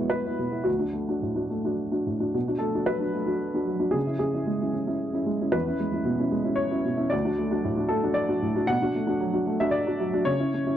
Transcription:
0.00 0.39 B2 soft
0.00 0.70 G#3 soft
0.00 0.27 B3 soft
0.00 0.27 E4 soft
0.00 0.11 C#5 medium
0.10 0.66 B4 medium
0.27 0.39 B3 soft
0.27 0.39 E4 soft
0.39 0.61 B2 soft
0.51 0.65 B3 soft
0.51 0.65 E4 soft
0.64 0.79 D2 soft
0.64 0.78 F#4 soft
0.79 0.92 D4 soft
0.79 0.93 F#4 soft
0.93 1.16 A3 soft
1.09 1.21 D4 soft
1.09 1.21 F#4 soft
1.22 1.45 A2 soft
1.36 1.49 D4 soft
1.36 1.49 F#4 soft
1.50 1.73 A3 soft
1.65 1.90 D4 soft
1.65 1.90 F#4 soft
1.92 2.05 D4 soft
1.92 2.05 F#4 soft
2.06 2.29 A2 soft
2.20 2.33 D4 soft
2.20 2.33 F#4 soft
2.34 2.48 B2 soft
2.48 2.60 D4 soft
2.48 2.60 F#4 soft
2.58 2.82 A3 soft
2.58 2.87 A4 soft
2.75 2.87 D4 soft
2.75 2.87 F#4 soft
2.86 3.10 F#3 soft
2.86 3.94 B4 medium
3.00 3.13 D4 soft
3.00 3.13 F#4 soft
3.13 3.36 A3 soft
3.26 3.51 D4 soft
3.26 3.52 F#4 soft
3.54 3.67 D4 soft
3.54 3.67 F#4 soft
3.67 3.89 F#3 soft
3.80 3.93 D4 soft
3.80 3.93 F#4 soft
3.91 4.07 C#3 soft
3.91 4.18 G#4 medium
4.07 4.19 C#4 soft
4.07 4.20 E4 soft
4.19 4.33 C#4 soft
4.19 5.52 G#4 medium
4.34 4.47 C#4 soft
4.34 4.47 E4 soft
4.47 4.69 G#3 soft
4.61 4.72 C#4 soft
4.61 4.74 E4 soft
4.73 4.85 C#4 soft
4.87 5.11 C#4 soft
4.87 5.11 E4 soft
5.13 5.26 C#4 soft
5.13 5.26 E4 soft
5.26 5.48 G#3 soft
5.41 5.53 C#4 soft
5.41 5.53 E4 soft
5.52 5.67 E2 soft
5.52 6.59 B4 medium
5.67 5.79 C#4 soft
5.67 5.79 E4 soft
5.80 6.01 G#3 soft
5.93 6.05 C#4 soft
5.93 6.05 E4 soft
6.05 6.27 B2 soft
6.20 6.32 C#4 soft
6.20 6.32 E4 soft
6.32 6.54 G#3 soft
6.44 6.69 C#4 soft
6.44 6.69 E4 soft
6.56 7.11 C#5 medium
6.71 6.84 C#4 soft
6.71 6.84 E4 soft
6.85 7.07 B2 soft
6.97 7.10 C#4 soft
6.97 7.10 E4 soft
7.10 7.25 D2 soft
7.10 7.90 D5 medium
7.25 7.37 D4 soft
7.25 7.38 F#4 soft
7.39 7.60 A3 soft
7.51 7.63 D4 soft
7.51 7.64 F#4 soft
7.64 7.86 A2 soft
7.77 7.89 D4 soft
7.77 7.90 F#4 soft
7.88 8.12 A3 soft
7.88 8.16 A4 medium
8.04 8.27 D4 soft
8.04 8.27 F#4 soft
8.14 8.68 D5 medium
8.29 8.41 D4 soft
8.29 8.41 F#4 soft
8.42 8.64 A2 soft
8.56 8.68 D4 soft
8.56 8.68 F#4 soft
8.67 8.82 B2 medium
8.67 9.60 F#5 medium
8.82 8.94 D4 soft
8.82 8.95 F#4 soft
8.95 9.17 A3 soft
9.07 9.20 D4 soft
9.07 9.20 F#4 soft
9.20 9.42 F#3 soft
9.33 9.46 D4 soft
9.33 9.47 F#4 soft
9.47 9.68 A3 soft
9.60 9.85 D4 soft
9.60 9.85 F#4 soft
9.60 9.74 E5 medium
9.71 10.26 D5 medium
9.87 9.99 D4 soft
9.87 9.99 F#4 soft
10.00 10.22 F#3 soft
10.14 10.26 D4 soft
10.14 10.26 F#4 soft
10.25 10.40 C#3 soft
10.25 10.76 C#5 medium
10.40 10.53 C#4 soft
10.40 10.53 E4 soft
10.54 10.65 C#4 soft
10.66 10.76 C#4 soft
10.66 10.76 E4 soft

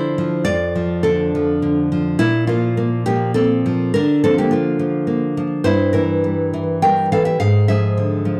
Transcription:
0.00 0.42 D3 medium
0.00 0.17 F3 medium
0.00 0.47 D4 medium
0.00 0.43 E4 medium
0.00 0.44 C5 medium
0.18 0.46 F3 medium
0.45 2.16 F2 medium
0.45 1.00 F4 medium
0.45 1.01 D5 loud
0.75 1.34 F3 medium
1.03 1.61 D3 medium
1.03 1.87 D4 medium
1.03 1.87 A4 medium
1.35 1.91 F3 medium
1.62 2.19 D3 medium
1.92 2.20 F3 medium
2.19 3.92 A#2 medium
2.19 2.46 A#3 medium
2.19 2.47 E4 medium
2.47 3.06 F3 medium
2.47 2.76 A#3 medium
2.47 3.05 F4 medium
2.77 3.06 A#3 medium
3.06 3.65 F3 medium
3.06 3.34 A#3 medium
3.06 3.34 G4 medium
3.34 3.95 A#3 soft
3.34 3.91 C4 medium
3.34 3.92 A4 medium
3.66 3.95 F3 medium
3.94 5.61 D3 medium
3.94 4.23 D4 medium
3.94 4.23 A#4 loud
4.24 4.78 F3 medium
4.24 4.38 C4 medium
4.24 4.38 A4 medium
4.38 4.51 A#3 medium
4.38 4.53 G4 medium
4.51 5.06 A#3 medium
4.51 5.33 F4 medium
4.79 5.36 F3 medium
5.07 5.64 A#3 medium
5.37 5.65 F3 medium
5.64 7.11 G2 medium
5.64 5.92 E4 medium
5.64 5.92 C5 loud
5.93 6.52 E3 medium
5.93 6.79 E4 medium
5.93 6.78 A#4 medium
6.24 6.82 G3 soft
6.54 7.11 E3 medium
6.82 7.39 G3 medium
6.82 7.10 A#4 medium
6.82 7.10 G5 medium
7.12 7.40 E3 medium
7.12 7.25 A4 medium
7.12 7.25 F5 medium
7.25 7.39 G4 medium
7.25 7.39 E5 medium
7.40 8.39 G#2 medium
7.40 7.67 G#4 medium
7.40 7.67 F5 loud
7.68 8.24 F3 medium
7.68 8.39 G#4 medium
7.68 8.39 E5 medium
7.97 8.39 D3 soft
8.25 8.39 F3 soft

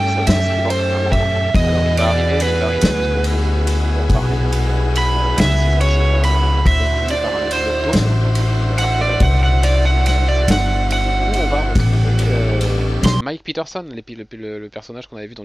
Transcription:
0.00 0.23 G2 medium
0.00 1.50 A3 medium
0.00 1.50 C#4 medium
0.00 1.51 C#4 medium
0.00 1.50 G4 medium
0.00 1.50 A4 medium
0.00 0.25 G5 medium
0.00 1.50 G5 medium
0.27 1.51 F#2 medium
0.27 0.68 E5 medium
0.27 snare loud
0.27 ride medium
0.70 1.11 C5 medium
0.70 ride medium
1.12 1.53 E5 medium
1.12 kick medium
1.12 ride medium
1.54 2.78 E2 medium
1.54 6.61 B3 medium
1.54 6.61 E4 medium
1.54 6.61 F#4 medium
1.54 6.61 G#4 medium
1.54 6.62 G#4 medium
1.54 6.62 B4 medium
1.54 1.96 D#5 loud
1.54 6.62 F#5 medium
1.54 6.62 G#5 medium
1.54 kick loud
1.54 ride medium
1.97 2.39 D5 medium
1.97 ride medium
2.40 3.24 B4 medium
2.40 ride medium
2.81 4.06 D2 medium
2.81 snare loud
2.81 ride medium
3.24 ride medium
3.67 ride medium
4.10 5.34 B1 medium
4.10 kick loud
4.10 ride medium
4.52 ride medium
4.96 5.38 B5 loud
4.96 ride medium
5.38 6.62 C#2 medium
5.38 5.80 E5 medium
5.38 snare loud
5.38 ride medium
5.81 6.22 C#5 medium
5.81 ride medium
6.24 6.65 B5 medium
6.24 ride medium
6.65 7.89 D2 medium
6.65 11.72 D4 medium
6.65 11.72 E4 medium
6.65 11.73 F#4 medium
6.65 11.72 C5 medium
6.65 11.72 E5 medium
6.65 7.08 E5 loud
6.65 11.72 F#5 medium
6.65 11.72 C6 medium
6.65 kick loud
6.65 ride medium
7.08 7.51 D5 medium
7.08 ride medium
7.51 7.93 C5 loud
7.51 ride medium
7.93 9.17 A1 medium
7.93 snare medium
7.93 ride medium
8.35 ride medium
8.78 8.99 F#5 loud
8.78 ride medium
9.01 9.21 D5 medium
9.20 10.45 C2 medium
9.20 9.42 F#5 loud
9.20 kick loud
9.20 ride medium
9.43 9.63 F#5 loud
9.63 9.84 D5 medium
9.63 ride medium
9.85 10.06 F#5 medium
10.06 10.27 F#5 loud
10.06 snare soft
10.06 ride medium
10.28 10.48 D5 medium
10.48 11.72 G1 medium
10.48 10.91 F#5 medium
10.48 snare loud
10.48 ride medium
10.90 12.58 F#5 loud
10.90 ride medium
11.33 ride medium
11.75 13.00 A1 medium
11.75 13.21 G3 medium
11.75 13.21 B3 medium
11.75 13.21 C#4 medium
11.75 13.21 G4 medium
11.75 13.21 A4 medium
11.75 kick loud
11.75 ride medium
12.19 ride medium
12.61 ride medium
13.03 13.21 B1 loud
13.03 13.21 C6 medium
13.03 snare loud
13.03 ride medium

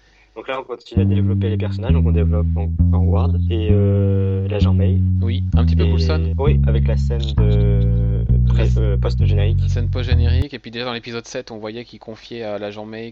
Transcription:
0.97 1.85 G2 medium
1.89 2.77 E2 medium
2.79 3.68 F2 medium
3.69 4.59 G2 medium
4.61 5.51 F#2 medium
5.53 6.42 E2 medium
6.46 7.35 C#2 medium
7.37 8.26 A#1 medium
8.29 9.17 B1 medium
9.20 10.08 F#1 medium
10.11 10.42 E1 medium

